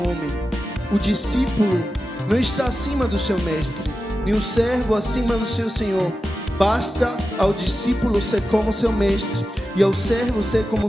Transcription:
0.05 analog synth bass A#1, analog polysynth D4 F4 A#4, kick, closed hi-hat
0.28 analog synth bass A#1, closed hi-hat
0.40 analog synth bass A#1
0.52 analog synth bass A#1, analog polysynth D4 F4 A#4, snare, closed hi-hat
0.76 analog synth bass A#2, analog polysynth D4 F4 C5, kick, closed hi-hat, mid tom, cowbell
1.00 analog synth bass A#1, closed hi-hat
1.23 analog synth bass A#1, analog polysynth D4 F4 A#4, closed hi-hat
1.36 analog synth bass A#1
1.47 analog synth bass A#1, snare, closed hi-hat
1.59 analog polysynth D4 F4 C5
1.71 analog synth bass A#2, closed hi-hat, cowbell
1.95 analog synth bass C2, analog polysynth D4 E4 C5, kick, closed hi-hat
2.19 analog synth bass C3, closed hi-hat
2.31 mid tom
2.43 analog synth bass C2, analog polysynth D4 E4 G4, snare, closed hi-hat
2.66 analog synth bass C2, analog polysynth D4 E4 C5, kick, closed hi-hat
2.78 analog synth bass C2
2.90 analog synth bass C2, closed hi-hat
3.02 mid tom
3.14 analog synth bass C2, analog polysynth D4 E4 C5, closed hi-hat
3.38 analog synth bass C2, snare, closed hi-hat
3.50 analog polysynth D4 E4 C5
3.62 analog synth bass C3, kick, closed hi-hat
3.85 analog synth bass G1, analog polysynth A#3 G4 A4, kick, closed hi-hat
4.09 analog synth bass G1, closed hi-hat
4.21 analog synth bass G1
4.33 analog synth bass G1, analog polysynth A#3 G4 A4, snare, closed hi-hat
4.57 analog synth bass G2, analog polysynth A#3 G4 A4, kick, closed hi-hat, mid tom
4.81 analog synth bass G1, closed hi-hat
5.04 analog synth bass G1, analog polysynth A#3 G4 A#4, closed hi-hat
5.17 analog synth bass G1
5.28 analog synth bass G1, snare, closed hi-hat
5.40 analog polysynth A#3 G4 A#4
5.52 analog synth bass G2, closed hi-hat
5.76 analog synth bass D#2, analog polysynth D#4 F4 G4, kick, closed hi-hat
6.00 analog synth bass D#3, closed hi-hat, cowbell
6.23 analog synth bass D#2, analog polysynth D#4 F4 G4, snare, closed hi-hat
6.47 analog synth bass D#2, analog polysynth D#4 F4 G4, kick, closed hi-hat, mid tom
6.59 analog synth bass D#2
6.71 analog synth bass D#2, closed hi-hat
6.95 analog synth bass D#2, analog polysynth D#4 F4 G4, closed hi-hat
7.19 analog synth bass D#2, snare, closed hi-hat
7.31 analog polysynth D#4 F4 A4
7.43 analog synth bass D#3, kick, closed hi-hat
7.66 analog synth bass A#1, analog polysynth D4 F4 A#4, kick, closed hi-hat
7.90 analog synth bass A#1, closed hi-hat
8.02 analog synth bass A#1
8.14 analog synth bass A#1, analog polysynth D4 F4 A#4, snare, closed hi-hat
8.38 analog synth bass A#2, analog polysynth D4 F4 A#4, kick, closed hi-hat, mid tom
8.62 analog synth bass A#1, closed hi-hat
8.85 analog synth bass A#1, analog polysynth D4 F4 A#4, closed hi-hat
8.97 analog synth bass A#1
9.09 analog synth bass A#1, snare, closed hi-hat
9.21 analog polysynth D4 F4 A#4
9.33 analog synth bass A#2, closed hi-hat
9.57 analog synth bass C2, analog polysynth D4 E4 C5, kick, closed hi-hat
9.81 analog synth bass C3, closed hi-hat
9.93 mid tom
10.05 analog synth bass C2, analog polysynth D4 E4 G4, snare, closed hi-hat
10.28 analog synth bass C2, analog polysynth D4 E4 C5, kick, closed hi-hat
10.40 analog synth bass C2
10.52 analog synth bass C2, high tom
10.76 analog synth bass C2, analog polysynth D4 E4 C5, mid tom

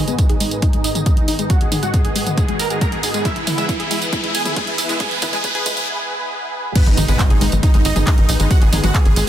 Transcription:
Already playing: analog synth pad G#2 D#3 B3 G#4 D#5, riser
0.08 synth pluck G#3, supersaw synth B3 B4, closed hi-hat, tambourine
0.19 kick, closed hi-hat, tambourine
0.29 supersaw synth D#4, synth pluck G#4, closed hi-hat
0.40 synth pluck G#3, supersaw synth D#4, open hi-hat, tambourine
0.51 closed hi-hat, tambourine
0.62 supersaw synth D#4, synth pluck D#4, kick, closed hi-hat, tambourine
0.73 synth pluck G#3, supersaw synth D#4, closed hi-hat
0.84 supersaw synth D#4 D#5, open hi-hat, tambourine
0.95 supersaw synth D#4, synth pluck G#4, closed hi-hat, mid tom, tambourine
1.06 synth pluck G#3, supersaw synth D#4 D#5, kick, closed hi-hat, tambourine
1.17 supersaw synth D#4, closed hi-hat
1.28 supersaw synth D#4, synth pluck D#4, open hi-hat, tambourine
1.39 synth pluck G#3, supersaw synth D#4, closed hi-hat, tambourine
1.50 synth pluck G#3, supersaw synth F#4 F#5, analog synth pad F#4, kick, closed hi-hat, tambourine
1.61 supersaw synth G#4, closed hi-hat
1.72 synth pluck D#4, supersaw synth G#4, open hi-hat, mid tom, tambourine
1.83 synth pluck G#3, supersaw synth F#4 F#5, closed hi-hat, tambourine
1.94 supersaw synth G#4, kick, closed hi-hat, tambourine
2.05 supersaw synth G#4, synth pluck G#4, closed hi-hat
2.16 synth pluck G#3, supersaw synth G#4, open hi-hat, tambourine
2.27 closed hi-hat, mid tom, tambourine
2.37 synth pluck D#4, supersaw synth G#4, kick, closed hi-hat, tambourine
2.48 synth pluck G#3, supersaw synth G#4, closed hi-hat
2.59 supersaw synth A#4 A#5, open hi-hat, tambourine
2.70 supersaw synth G#4, synth pluck G#4, closed hi-hat, tambourine
2.81 synth pluck G#3, supersaw synth A#4 A#5, kick, closed hi-hat, tambourine
2.92 supersaw synth G#4, closed hi-hat
3.03 synth pluck D#4, supersaw synth G#4, open hi-hat, tambourine
3.14 synth pluck G#3, supersaw synth G#4, closed hi-hat, tambourine
3.25 analog synth pad E2 E3 G#4 B4, synth pluck G#3, supersaw synth E4 E5, kick, closed hi-hat, tambourine
3.36 supersaw synth E4, closed hi-hat
3.47 synth pluck E4, supersaw synth E4, open hi-hat, mid tom, tambourine
3.58 synth pluck G#3, supersaw synth E4 E5, closed hi-hat, tambourine
3.69 supersaw synth E4, kick, closed hi-hat, tambourine
3.80 supersaw synth E4, synth pluck G#4, closed hi-hat
3.91 synth pluck G#3, supersaw synth E4, open hi-hat, tambourine
4.02 closed hi-hat, tambourine
4.13 synth pluck E4, supersaw synth E4, kick, closed hi-hat, tambourine
4.24 synth pluck G#3, supersaw synth E4, closed hi-hat
4.35 supersaw synth G#4 G#5, open hi-hat, tambourine
4.45 supersaw synth E4, synth pluck G#4, closed hi-hat, mid tom, tambourine
4.56 synth pluck G#3, supersaw synth G#4 G#5, kick, closed hi-hat, tambourine
4.67 supersaw synth E4, closed hi-hat
4.78 synth pluck E4, supersaw synth E4, open hi-hat, tambourine
4.89 synth pluck G#3, supersaw synth E4, closed hi-hat, tambourine
5.00 synth pluck G#3, supersaw synth G#4 G#5, kick, closed hi-hat, tambourine
5.11 supersaw synth B4, closed hi-hat
5.22 synth pluck E4, supersaw synth B4, kick, open hi-hat, mid tom, tambourine
5.33 synth pluck G#3, supersaw synth G#4 G#5, closed hi-hat, tambourine
5.44 supersaw synth B4, kick, closed hi-hat, tambourine
5.55 synth pluck G#4, supersaw synth B4, closed hi-hat
5.66 synth pluck G#3, supersaw synth B4, kick, open hi-hat, tambourine
5.77 closed hi-hat, mid tom, tambourine
6.75 analog synth pad D#3 G#3 B3, synth pluck G#3, supersaw synth B3 B4, kick, closed hi-hat, crash, tambourine, impact
6.86 analog synth bass G#1, supersaw synth D#4, closed hi-hat
6.97 analog synth bass G#1, synth pluck D#4, supersaw synth D#4, open hi-hat, mid tom, tambourine
7.08 analog synth bass G#1, synth pluck G#3, supersaw synth B3 B4, closed hi-hat, tambourine
7.19 supersaw synth D#4, kick, clap, closed hi-hat, tambourine
7.30 analog synth bass G#1, supersaw synth D#4, synth pluck G#4, closed hi-hat
7.41 analog synth bass G#1, synth pluck G#3, supersaw synth D#4, open hi-hat, tambourine
7.52 analog synth bass G#1, closed hi-hat, mid tom, tambourine
7.63 synth pluck D#4, supersaw synth D#4, kick, closed hi-hat, tambourine
7.74 analog synth bass G#1, synth pluck G#3, supersaw synth D#4, closed hi-hat
7.85 analog synth bass G#1, supersaw synth D#4 D#5, open hi-hat, tambourine
7.96 analog synth bass G#1, supersaw synth D#4, synth pluck G#4, closed hi-hat, mid tom, tambourine
8.07 synth pluck G#3, supersaw synth D#4 D#5, kick, clap, closed hi-hat, tambourine
8.18 analog synth bass G#1, supersaw synth D#4, closed hi-hat
8.29 analog synth bass A#1, synth pluck D#4, supersaw synth D#4, open hi-hat, tambourine
8.40 analog synth bass G#1, synth pluck G#3, supersaw synth D#4, closed hi-hat, tambourine
8.51 synth pluck G#3, supersaw synth F#4 F#5, kick, closed hi-hat, tambourine
8.62 analog synth bass G#1, supersaw synth G#4, closed hi-hat
8.73 analog synth bass G#1, synth pluck D#4, supersaw synth G#4, open hi-hat, mid tom, tambourine
8.84 analog synth bass G#1, synth pluck G#3, supersaw synth F#4 F#5, closed hi-hat, mid tom, tambourine
8.95 supersaw synth G#4, kick, clap, closed hi-hat, tambourine
9.05 analog synth bass G#1, synth pluck G#4, supersaw synth G#4, closed hi-hat
9.16 analog synth bass G#1, synth pluck G#3, supersaw synth G#4, open hi-hat, tambourine

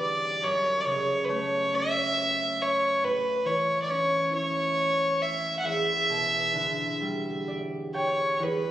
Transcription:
Already playing: harp E2 D3 G3
0.00 violin D5
0.42 harp F#2, violin C#5
0.80 violin D5
0.85 harp C#3, violin C#5
1.25 violin B4
1.29 harp A3, violin C#5
1.72 harp C#4, violin E5
2.62 violin C#5
3.03 harp A2, violin B4
3.44 harp E3, violin C#5
3.82 violin D5
3.88 harp C#4, violin C#5
4.31 harp E4
4.35 violin C#5
5.22 violin E5
5.59 violin F#5
5.63 harp E2, violin E5
6.09 harp B2
6.53 harp D3
7.01 harp G3
7.48 harp D5
7.94 violin C#5, harp G5
8.37 harp E2, violin C#5
8.43 violin B4

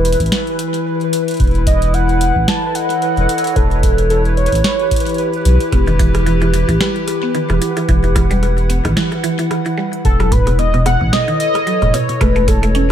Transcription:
Already playing: sub bass E1, ambient pad E3 E4 G4 B4, soft synth lead B4, synth texture B4
0.05 closed hi-hat
0.12 closed hi-hat
0.20 sub bass A1, kick, closed hi-hat
0.26 closed hi-hat
0.32 snare, closed hi-hat
0.47 closed hi-hat
0.59 closed hi-hat
0.74 closed hi-hat
1.01 closed hi-hat
1.13 closed hi-hat
1.28 closed hi-hat
1.31 closed hi-hat
1.34 closed hi-hat
1.37 sub bass E1, kick, closed hi-hat
1.40 closed hi-hat
1.44 closed hi-hat
1.47 closed hi-hat
1.51 closed hi-hat
1.55 closed hi-hat
1.67 soft synth lead D#5, kick, closed hi-hat
1.82 closed hi-hat
1.94 soft synth lead F#5, closed hi-hat
2.09 closed hi-hat
2.21 ambient pad A4, closed hi-hat
2.36 sub bass A1, ambient pad C#5 D#5, kick
2.48 soft synth lead A5, snare, closed hi-hat
2.75 soft synth lead F#5, closed hi-hat
2.90 closed hi-hat
3.02 closed hi-hat
3.17 sub bass E1, closed hi-hat
3.29 closed hi-hat
3.38 closed hi-hat
3.44 closed hi-hat
3.47 closed hi-hat
3.56 sub bass E1, soft synth lead A4, kick, closed hi-hat
3.71 closed hi-hat
3.83 kick, closed hi-hat
3.94 ambient pad B4
3.98 ambient pad G4, closed hi-hat
4.10 soft synth lead A4, closed hi-hat
4.25 closed hi-hat
4.37 soft synth lead C#5, closed hi-hat
4.46 closed hi-hat
4.52 sub bass A1, kick, closed hi-hat
4.55 closed hi-hat
4.64 soft synth lead C#5, snare, closed hi-hat
4.79 closed hi-hat
4.91 kick, closed hi-hat
4.96 closed hi-hat
5.00 closed hi-hat
5.06 closed hi-hat
5.09 closed hi-hat
5.14 closed hi-hat
5.18 closed hi-hat
5.33 closed hi-hat
5.45 sub bass B1, closed hi-hat
5.60 closed hi-hat
5.72 sub bass E1, synth arpeggio sound B3, kick, cross-stick, closed hi-hat
5.87 synth arpeggio sound D#3, closed hi-hat
5.99 synth arpeggio sound E3, kick, closed hi-hat
6.15 synth arpeggio sound E3, cross-stick, closed hi-hat
6.26 synth arpeggio sound E3, closed hi-hat
6.41 synth arpeggio sound E3, cross-stick, closed hi-hat
6.53 synth arpeggio sound E3, closed hi-hat
6.68 sub bass A1, synth arpeggio sound E3, kick, closed hi-hat
6.80 synth arpeggio sound G3, cross-stick, snare, closed hi-hat
6.91 ambient pad F#5
6.96 closed hi-hat
7.08 cross-stick, closed hi-hat
7.23 synth arpeggio sound B3
7.35 synth arpeggio sound D#3, closed hi-hat
7.50 sub bass E1, synth arpeggio sound E3, cross-stick, closed hi-hat
7.62 synth arpeggio sound E3, closed hi-hat
7.77 synth arpeggio sound E3, cross-stick, closed hi-hat
7.89 sub bass E1, synth arpeggio sound E3, kick, closed hi-hat
8.04 synth arpeggio sound E3, closed hi-hat
8.16 synth arpeggio sound E3, kick, cross-stick, closed hi-hat
8.31 synth arpeggio sound G3, closed hi-hat
8.43 cross-stick, closed hi-hat
8.58 closed hi-hat
8.69 synth arpeggio sound B3, closed hi-hat
8.85 sub bass A1, synth arpeggio sound D#3, kick, cross-stick, closed hi-hat
8.97 synth arpeggio sound E3, snare, closed hi-hat
9.12 synth arpeggio sound E3, cross-stick, closed hi-hat
9.24 synth arpeggio sound E3, closed hi-hat
9.39 synth arpeggio sound E3, closed hi-hat
9.51 synth arpeggio sound E3, cross-stick, closed hi-hat
9.66 synth arpeggio sound E3, closed hi-hat
9.78 synth arpeggio sound G3
9.93 closed hi-hat
10.05 sub bass E1, soft synth lead A4, kick, closed hi-hat
10.20 synth arpeggio sound F#3, ambient pad C#5, cross-stick, closed hi-hat
10.32 synth arpeggio sound A2, soft synth lead B4, kick, closed hi-hat
10.47 synth arpeggio sound B2, ambient pad A4, cross-stick, closed hi-hat
10.56 synth arpeggio sound B2, ambient pad D#5, soft synth lead D#5, closed hi-hat
10.74 synth arpeggio sound B2, closed hi-hat
10.86 synth arpeggio sound B2, soft synth lead F#5, cross-stick, closed hi-hat
11.01 sub bass A1, synth arpeggio sound B2, kick
11.13 synth arpeggio sound B2, soft synth lead D#5, cross-stick, snare, closed hi-hat
11.28 synth arpeggio sound D#3, closed hi-hat
11.40 soft synth lead D#5, closed hi-hat
11.55 cross-stick, closed hi-hat
11.67 synth arpeggio sound F#3, closed hi-hat
11.82 sub bass E1, synth arpeggio sound A2, cross-stick, closed hi-hat
11.94 synth arpeggio sound B2, soft synth lead C#5, closed hi-hat
12.09 synth arpeggio sound B2, closed hi-hat
12.21 sub bass E1, synth arpeggio sound A3, soft synth lead B4, kick, cross-stick, closed hi-hat
12.32 synth arpeggio sound A3, ambient pad G4
12.36 closed hi-hat
12.45 synth arpeggio sound A3, soft synth lead A4, ambient pad B4, kick, cross-stick, closed hi-hat
12.63 synth arpeggio sound A3, closed hi-hat
12.75 synth arpeggio sound C#4, closed hi-hat

